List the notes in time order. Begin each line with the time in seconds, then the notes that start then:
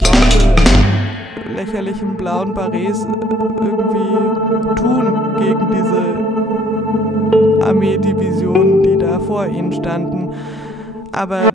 Already playing: D1 D4 A4 E5 F5
0.05 cross-stick, tambourine
0.13 snare
0.22 cross-stick
0.31 closed hi-hat
0.40 closed hi-hat
0.58 cross-stick, high tom
0.66 G1, snare, closed hi-hat, tambourine
0.75 mid tom
0.83 A3 E4 A4 C5, crash
3.64 D4 F4 C5 D5
6.45 G3 D4 A4
7.33 A4
8.55 G4
9.25 D4 E5 F5
11.36 swell